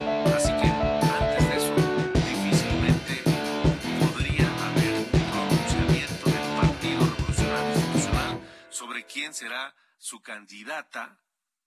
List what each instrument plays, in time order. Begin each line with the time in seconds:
Already playing: distorted electric guitar D3 A3 D4
0.07 electric slide guitar E5
0.25 electric slide guitar D5, snare, tambourine, crash
0.45 distorted electric guitar D3 A3 D4, electric slide guitar E5, kick
0.62 electric slide guitar A5, kick, snare, crash
0.80 electric slide guitar E5, kick
1.01 distorted electric guitar D3 A3, electric slide guitar A5, snare, tambourine, crash
1.06 distorted electric guitar D4
1.21 electric slide guitar E5, kick
1.38 electric slide guitar B4, kick, snare, crash
1.56 electric slide guitar A4
1.77 electric slide guitar F#4, snare, tambourine, crash
1.97 snare
2.15 distorted electric guitar E2 B2 E3, kick, snare, crash
2.25 tambourine
2.33 distorted electric guitar G2 D3 G3, ride, tambourine
2.52 distorted electric guitar A#2 F3 A#3, snare, ride, tambourine
2.62 tambourine
2.70 distorted electric guitar E2 B2 E3, kick, ride
2.80 kick
2.88 muted distorted electric guitar stroke, kick, snare, ride, tambourine
2.99 tambourine
3.07 muted distorted electric guitar stroke, ride, tambourine
3.26 distorted electric guitar D3 A3 D4, snare, ride, tambourine
3.44 ride, tambourine
3.53 tambourine
3.64 muted distorted electric guitar stroke, kick, snare, ride
3.72 tambourine
3.81 distorted electric guitar E2 B2, ride, tambourine
3.85 distorted electric guitar E3
4.00 snare, ride, tambourine
4.09 tambourine
4.20 kick, ride
4.29 kick
4.39 distorted electric guitar E2 B2 E3, kick, snare, ride, tambourine
4.50 tambourine
4.57 ride, tambourine
4.76 distorted electric guitar A2 E3 A3, snare, ride, tambourine
4.95 muted distorted electric guitar stroke, ride, tambourine
5.14 distorted electric guitar E2 B2 E3, kick, snare, crash
5.24 tambourine
5.32 distorted electric guitar G2 D3 G3, ride, tambourine
5.50 distorted electric guitar A#2 F3 A#3, snare, ride, tambourine
5.61 tambourine
5.70 distorted electric guitar E2 B2 E3, kick, ride
5.79 kick
5.88 muted distorted electric guitar stroke, kick, snare, ride, tambourine
5.98 tambourine
6.07 muted distorted electric guitar stroke, ride, tambourine
6.25 distorted electric guitar D3 A3 D4, snare, ride, tambourine
6.43 ride, tambourine
6.62 muted distorted electric guitar stroke, kick, snare, ride
6.73 tambourine
6.81 distorted electric guitar E2 B2 E3, ride, tambourine
6.91 tambourine
7.00 snare, ride, tambourine
7.19 kick, ride
7.29 kick
7.36 distorted electric guitar D3 A3 D4, kick, snare, tambourine
7.56 tambourine
7.74 distorted electric guitar E2 B2 E3, snare, tambourine
7.85 tambourine
7.94 distorted electric guitar G2 D3 G3, snare, tambourine
8.04 tambourine
8.12 distorted electric guitar E2 B2 E3, kick, crash, tambourine